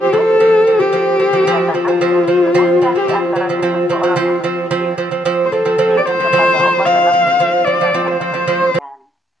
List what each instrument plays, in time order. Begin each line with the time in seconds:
Already playing: horsehead fiddle G4
0.13 lute F3 C4, horsehead fiddle A4
0.40 lute F3 C4
0.67 lute F3 C4
0.79 lute F3 C4, horsehead fiddle G4
0.93 lute F3 C4
1.19 lute F3 C4
1.33 lute F3 C4
1.47 lute F3 C4
1.74 lute F3 C4, horsehead fiddle F4
1.88 lute F3 C4
2.01 lute F3 C4
2.27 lute F3 C4
2.54 lute F3 C4
2.81 lute F3 C4
2.95 lute F3 C4, horsehead fiddle G4
3.08 lute F3 C4
3.25 horsehead fiddle F4
3.36 lute F3 C4
3.49 lute F3 C4
3.62 lute F3 C4
3.89 lute F3 C4
4.03 lute F3 C4
4.16 lute F3 C4
4.44 lute F3 C4
4.71 lute F3 C4
4.98 lute F3 C4
5.11 lute F3 C4
5.25 lute F3 C4
5.46 horsehead fiddle C5
5.52 lute F3 C4, horsehead fiddle A4
5.65 lute F3 C4
5.78 lute F3 C4
5.97 horsehead fiddle D5
6.06 lute F3 C4, horsehead fiddle C5
6.20 lute F3 C4
6.33 lute F3 C4
6.59 lute F3 C4
6.85 lute F3 C4, horsehead fiddle F5
7.13 lute F3 C4
7.27 lute F3 C4
7.40 lute F3 C4
7.65 lute F3 C4, horsehead fiddle D5
7.81 lute F3 C4
7.94 lute F3 C4
8.07 horsehead fiddle C5
8.21 lute F3 C4
8.34 lute F3 C4
8.47 lute F3 C4
8.74 lute F3 C4